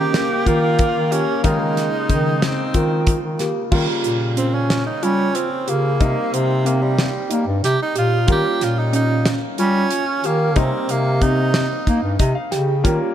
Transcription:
0.00 1.41 C#3 soft
0.00 1.41 G3 medium
0.00 1.40 A#3 medium
0.00 1.46 A#3 loud
0.00 0.25 C#4 medium
0.00 1.40 F4 medium
0.00 0.48 G4 medium
0.14 snare medium
0.14 closed hi-hat medium
0.46 0.89 D#3 medium
0.46 0.90 F4 medium
0.46 1.13 F4 medium
0.46 kick medium
0.46 closed hi-hat medium
0.79 kick loud
0.79 closed hi-hat medium
0.95 1.24 D#3 medium
1.12 1.43 C#4 medium
1.12 1.34 G4 medium
1.12 closed hi-hat soft
1.44 3.69 C#3 medium
1.44 1.59 D#3 medium
1.44 2.44 G#3 medium
1.44 3.69 G#3 medium
1.44 3.69 A#3 medium
1.44 1.88 D#4 medium
1.44 3.36 D#4 medium
1.44 3.69 F4 medium
1.44 kick loud
1.44 closed hi-hat medium
1.60 1.89 D#3 medium
1.77 snare soft
1.77 closed hi-hat medium
2.09 2.53 C#3 medium
2.09 2.38 D#3 medium
2.09 kick medium
2.09 closed hi-hat medium
2.42 3.13 C4 medium
2.42 snare loud
2.42 closed hi-hat medium
2.74 3.17 D#3 medium
2.74 3.19 F4 medium
2.74 kick medium
2.74 closed hi-hat medium
3.07 kick loud
3.07 closed hi-hat medium
3.24 3.52 D#3 medium
3.39 3.70 A#3 medium
3.39 3.62 G4 medium
3.39 snare soft
3.39 closed hi-hat medium
3.72 5.96 C#3 medium
3.72 3.86 D#3 medium
3.72 5.96 G3 medium
3.72 5.96 A#3 medium
3.72 4.16 F4 medium
3.72 5.96 F4 medium
3.72 kick loud
3.72 crash medium
4.04 4.90 A#2 medium
4.04 closed hi-hat medium
4.37 4.56 C4 medium
4.37 4.81 C#4 medium
4.37 closed hi-hat medium
4.54 4.85 C#4 medium
4.70 snare loud
4.70 closed hi-hat medium
4.86 5.05 D#4 medium
5.03 5.31 G3 medium
5.03 5.37 C#4 medium
5.03 5.47 F4 medium
5.03 closed hi-hat soft
5.35 5.70 C4 medium
5.35 closed hi-hat medium
5.68 6.02 C#3 medium
5.68 6.35 A#3 medium
5.68 5.90 G4 medium
5.68 closed hi-hat soft
6.00 6.15 C3 medium
6.00 8.24 G3 medium
6.00 8.24 A#3 medium
6.00 8.24 C4 medium
6.00 8.24 D#4 medium
6.00 6.45 D#4 medium
6.00 kick loud
6.00 closed hi-hat medium
6.33 7.18 C3 medium
6.33 6.68 C4 medium
6.33 closed hi-hat medium
6.65 6.84 A#3 medium
6.65 7.09 C4 medium
6.65 closed hi-hat medium
6.82 7.47 G3 medium
6.99 snare medium
6.99 closed hi-hat medium
7.30 7.45 A#3 medium
7.30 7.74 D#4 medium
7.30 closed hi-hat medium
7.47 7.61 G2 medium
7.63 7.78 C3 medium
7.63 7.79 G4 medium
7.63 snare soft
7.63 closed hi-hat medium
7.82 7.96 D#4 medium
7.95 8.24 A#2 medium
7.95 8.27 F4 medium
7.95 8.18 G4 medium
7.95 closed hi-hat medium
8.27 8.43 D#3 medium
8.27 10.53 G3 medium
8.27 10.53 A#3 medium
8.27 10.53 C#4 medium
8.27 8.72 F4 medium
8.27 10.53 F4 medium
8.27 kick loud
8.27 closed hi-hat medium
8.32 8.65 G4 medium
8.61 9.47 A#2 medium
8.61 8.80 F4 medium
8.61 snare soft
8.61 closed hi-hat medium
8.79 8.94 D#4 medium
8.93 9.37 C#4 medium
8.93 9.30 D#4 medium
8.93 closed hi-hat medium
9.26 snare loud
9.26 closed hi-hat medium
9.58 9.87 G3 loud
9.58 10.27 C#4 medium
9.58 10.03 F4 medium
9.58 closed hi-hat medium
9.91 closed hi-hat medium
10.24 10.58 D#3 medium
10.24 10.59 A#3 medium
10.24 10.46 G4 medium
10.24 closed hi-hat soft
10.56 10.71 C3 medium
10.56 12.80 G3 medium
10.56 12.80 A#3 medium
10.56 12.80 C4 medium
10.56 10.92 C4 medium
10.56 12.80 D#4 medium
10.56 11.01 D#4 medium
10.56 kick loud
10.56 closed hi-hat medium
10.89 11.74 C3 medium
10.89 11.23 A#3 medium
10.89 closed hi-hat medium
11.21 11.66 C4 medium
11.21 12.19 D#4 medium
11.21 kick medium
11.21 closed hi-hat medium
11.54 snare loud
11.54 closed hi-hat medium
11.87 12.01 A#3 medium
11.87 12.31 D#4 medium
11.87 kick medium
11.87 closed hi-hat medium
12.03 12.17 G2 medium
12.19 12.34 C3 medium
12.19 12.34 D#5 medium
12.19 kick loud
12.19 closed hi-hat medium
12.35 12.50 F5 medium
12.51 12.80 C#3 medium
12.51 12.74 G4 medium
12.51 12.82 G5 medium
12.51 snare soft
12.51 closed hi-hat medium
12.84 12.99 D#3 medium
12.84 13.15 G3 medium
12.84 13.15 A#3 medium
12.84 13.15 C#4 medium
12.84 13.15 F4 medium
12.84 kick loud
12.84 closed hi-hat medium

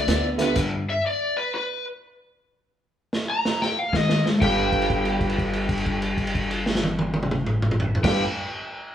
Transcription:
0.00 0.25 D5 medium
0.08 0.55 D2 medium
0.08 0.36 D3 medium
0.08 0.36 B3 medium
0.08 snare loud
0.08 closed hi-hat medium
0.37 0.54 D3 medium
0.37 0.54 A3 medium
0.37 0.54 B3 medium
0.37 0.55 B3 medium
0.37 0.55 D4 medium
0.37 0.55 F4 medium
0.37 0.55 G4 medium
0.37 snare soft
0.37 closed hi-hat medium
0.42 0.57 B4 medium
0.55 0.83 G2 medium
0.55 0.96 G2 medium
0.55 0.84 D3 medium
0.55 kick loud
0.55 snare soft
0.55 closed hi-hat medium
0.55 crash medium
0.90 1.05 E5 medium
1.06 1.35 D5 loud
1.37 1.53 B4 medium
1.55 1.84 B4 medium
3.13 snare medium
3.30 3.61 A#5 loud
3.45 snare medium
3.62 3.79 G5 medium
3.62 snare medium
3.79 3.96 F5 medium
3.93 4.21 G#2 medium
3.93 4.40 G#2 medium
3.93 4.21 D#3 medium
3.93 4.25 D#5 medium
3.93 kick medium
3.93 snare medium
4.09 snare medium
4.24 4.40 G#2 medium
4.24 4.40 F3 medium
4.24 snare medium
4.39 7.93 G1 medium
4.39 7.95 G2 medium
4.39 7.96 G3 medium
4.39 7.96 B3 medium
4.39 7.97 D4 medium
4.39 7.96 F4 medium
4.39 7.93 G4 loud
4.39 7.97 A4 medium
4.39 7.93 G5 medium
4.39 kick medium
4.39 crash medium
4.44 7.98 F4 loud
4.44 7.98 B4 loud
4.72 kick medium
4.72 crash soft
4.82 crash soft
4.90 kick medium
4.90 crash soft
5.05 crash soft
5.21 kick medium
5.21 crash soft
5.29 crash soft
5.38 kick medium
5.38 crash soft
5.53 crash soft
5.69 kick medium
5.69 crash medium
5.77 crash soft
5.86 kick medium
5.86 crash soft
6.02 crash soft
6.18 kick medium
6.18 crash soft
6.27 crash soft
6.35 kick medium
6.35 crash soft
6.51 crash medium
6.66 snare medium
6.75 snare loud
6.84 high tom medium
6.99 high tom medium
7.14 high tom loud
7.23 mid tom medium
7.31 mid tom loud
7.46 mid tom medium
7.62 mid tom loud
7.71 mid tom loud
7.80 floor tom loud
7.95 floor tom loud
8.03 8.21 G1 medium
8.03 8.22 G2 medium
8.03 8.22 G3 medium
8.03 8.23 G3 medium
8.03 8.23 B3 medium
8.03 8.22 D4 medium
8.03 8.23 F4 medium
8.03 8.24 F4 medium
8.03 8.23 G4 medium
8.03 8.24 A4 medium
8.03 8.24 B4 medium
8.03 8.22 G5 medium
8.03 kick loud
8.03 snare loud
8.03 crash medium

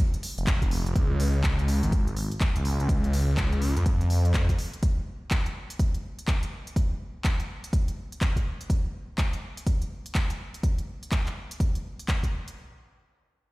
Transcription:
0.14 closed hi-hat soft
0.23 open hi-hat loud
0.38 0.60 F1 loud
0.38 closed hi-hat soft
0.47 kick loud
0.47 clap loud
0.47 closed hi-hat medium
0.62 0.84 F1 loud
0.62 kick medium
0.62 closed hi-hat soft
0.71 open hi-hat medium
0.86 0.94 F1 loud
0.86 closed hi-hat soft
0.96 1.18 C#2 medium
0.96 kick loud
0.96 closed hi-hat medium
1.20 1.56 C#2 medium
1.20 open hi-hat loud
1.44 kick loud
1.44 clap loud
1.44 closed hi-hat medium
1.59 1.81 C#2 medium
1.59 closed hi-hat soft
1.68 open hi-hat loud
1.83 2.29 G#1 loud
1.83 closed hi-hat soft
1.92 kick loud
1.92 closed hi-hat medium
2.07 closed hi-hat soft
2.17 open hi-hat loud
2.32 closed hi-hat soft
2.41 kick loud
2.41 clap loud
2.41 closed hi-hat medium
2.56 2.77 C#2 medium
2.56 closed hi-hat soft
2.65 open hi-hat medium
2.80 3.26 C#2 loud
2.80 closed hi-hat soft
2.89 kick loud
2.89 closed hi-hat medium
3.04 closed hi-hat soft
3.13 open hi-hat loud
3.28 3.74 C#2 medium
3.37 kick loud
3.37 clap loud
3.37 closed hi-hat medium
3.52 closed hi-hat soft
3.62 open hi-hat medium
3.77 4.09 F2 loud
3.77 closed hi-hat soft
3.86 kick loud
3.86 closed hi-hat medium
4.01 closed hi-hat soft
4.10 4.47 F2 medium
4.10 open hi-hat loud
4.25 closed hi-hat soft
4.34 kick loud
4.34 clap loud
4.34 closed hi-hat medium
4.49 kick medium
4.49 closed hi-hat soft
4.59 open hi-hat medium
4.73 closed hi-hat soft
4.83 kick loud
4.83 closed hi-hat medium
5.31 kick loud
5.31 clap loud
5.31 closed hi-hat medium
5.46 closed hi-hat soft
5.70 closed hi-hat soft
5.79 kick loud
5.79 closed hi-hat medium
5.94 closed hi-hat soft
6.19 closed hi-hat soft
6.28 kick loud
6.28 clap loud
6.28 closed hi-hat medium
6.43 closed hi-hat soft
6.67 closed hi-hat soft
6.76 kick loud
6.76 closed hi-hat medium
7.25 kick loud
7.25 clap loud
7.25 closed hi-hat medium
7.40 closed hi-hat soft
7.64 closed hi-hat soft
7.73 kick loud
7.73 closed hi-hat medium
7.88 closed hi-hat soft
8.12 closed hi-hat soft
8.21 kick loud
8.21 clap loud
8.21 closed hi-hat medium
8.36 kick medium
8.36 closed hi-hat soft
8.61 closed hi-hat soft
8.70 kick loud
8.70 closed hi-hat medium
9.18 kick loud
9.18 clap loud
9.18 closed hi-hat medium
9.33 closed hi-hat soft
9.57 closed hi-hat soft
9.67 kick loud
9.67 closed hi-hat medium
9.82 closed hi-hat soft
10.06 closed hi-hat soft
10.15 kick loud
10.15 clap loud
10.15 closed hi-hat medium
10.30 closed hi-hat soft
10.54 closed hi-hat soft
10.63 kick loud
10.63 closed hi-hat medium
10.78 closed hi-hat soft
11.03 closed hi-hat soft
11.12 kick loud
11.12 clap loud
11.12 closed hi-hat medium
11.27 clap soft
11.27 closed hi-hat soft
11.51 closed hi-hat medium
11.60 kick loud
11.60 closed hi-hat medium
11.75 closed hi-hat soft
11.99 closed hi-hat soft
12.08 kick loud
12.08 clap loud
12.08 closed hi-hat medium
12.23 kick medium
12.23 closed hi-hat soft
12.48 closed hi-hat soft

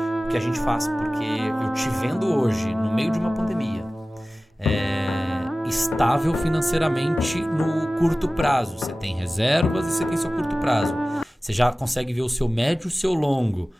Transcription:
0.00 4.49 A2 soft
0.00 0.59 E4 loud
0.58 1.37 D4 medium
1.38 2.17 C4 medium
2.15 4.24 A3 medium
4.66 11.23 A2 soft
4.66 5.54 C4 medium
4.66 frame drum medium
5.08 frame drum soft
5.52 6.38 E4 medium
5.92 frame drum medium
6.34 7.21 F4 medium
6.34 frame drum medium
7.17 8.07 E4 medium
7.17 frame drum medium
7.60 frame drum soft
8.06 8.18 F4 medium
8.16 8.25 E4 medium
8.23 8.34 D4 medium
8.32 8.42 E4 medium
8.41 frame drum medium
8.82 frame drum medium
9.62 10.43 E4 loud
9.62 frame drum medium
10.02 frame drum soft
10.42 11.22 D4 medium
10.82 frame drum medium

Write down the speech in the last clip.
o que a gente faz. Porque eu te vendo hoje, no meio de uma pandemia, é, estável financeiramente no curto prazo. Você tem reservas e você tem seu curto prazo. Você já consegue ver o seu médio e o seu longo.